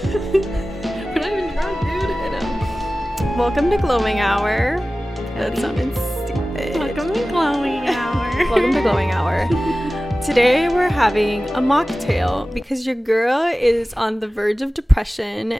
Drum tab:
HH |x-x-x-x-x-x-x-x-|x-x-x-x-x-x-x-x-|x-x-x-x-x-x-x-x-|x-x-x-x-x-x-x-x-|
SD |----o-------or--|----o-------or--|----o-------or--|----o-------or--|
BD |o--------o---o--|o--o---o-----o--|o--------o---o--|o--o---o-----o--|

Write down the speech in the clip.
We're not even drunk, dude. I know. Welcome to Glowing Hour. Howdy. That sounded stupid. Welcome to glowing hour. Welcome to Glowing Hour. Today we're having a mocktail because your girl is on the verge of depression.